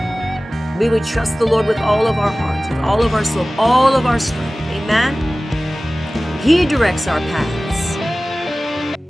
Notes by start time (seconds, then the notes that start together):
Already playing: F#2 C#3 F#5
0.02 F#3 A#3 C#4 F#4
0.18 F#1 F#3 A#3 C#4 F#4
0.34 F#3 A#3 C#4 F#4
0.49 D#2 D#3 A#3 D#4 G4, open hi-hat
0.82 D#2 D#3 A#3 D#4 G4
1.12 D#2 D#3 A#3 D#4 G4, kick, open hi-hat
1.28 A#3 D#4 G4
1.44 D#2 D#5, muted clean electric guitar stroke
1.59 A#3 D#4 G4
1.74 D#2 D#3 A#3 D#4 G4 G5, high tom
1.91 A#3 D#4 G4, high tom
2.08 D#2 G5
2.25 snare
2.37 D#2 D#3 A#3 D#4 G4, mid tom
2.55 A#3 D#4 G4
2.69 C3 D#3 A#3 D#4 G4, floor tom
2.85 A#3 D#4 G4, floor tom
3.01 D#2 D#3 G3 A#3 D#4, kick, crash
3.65 D#2, snare, open hi-hat
3.96 D#2
4.12 kick
4.27 D#2 D#3 G3 A#3 D#4, kick, open hi-hat
4.59 D#2
4.89 D#2, snare, open hi-hat
5.21 kick
5.50 D#3 G3 A#3 D#4, kick, open hi-hat
5.54 D#4
5.83 D#2
6.14 D#2, snare, open hi-hat
6.46 D#2
6.61 kick
6.76 D#2 D#3 G3 A#3 D#4, kick, open hi-hat
7.06 D#2 G4 G5
7.37 A#1, snare, open hi-hat
7.70 E2 G4 G5, kick
7.99 F3 A3 F4 A4 C5 F5 A5 C6
8.04 C4 F4
8.16 A3 C4 F4
8.47 D4 D5
8.63 F3 A3 C4 F4
8.79 A3 C4 F4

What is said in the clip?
We would trust the Lord with all of our hearts, with all of our soul, all of our strength. Amen. He directs our paths.